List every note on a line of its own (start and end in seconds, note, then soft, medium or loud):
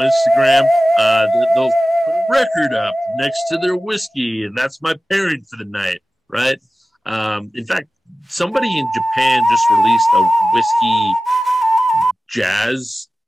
0.00 3.63 E5 medium
8.53 9.47 A5 medium
9.47 9.72 A#5 medium
9.72 10.00 A5 medium
10.00 10.25 A#5 medium
10.25 11.18 A5 medium
11.25 11.41 B5 medium
11.45 11.63 B5 medium
11.62 11.79 A5 medium
11.78 11.91 B5 medium
11.90 12.03 A5 medium
12.02 12.11 B5 medium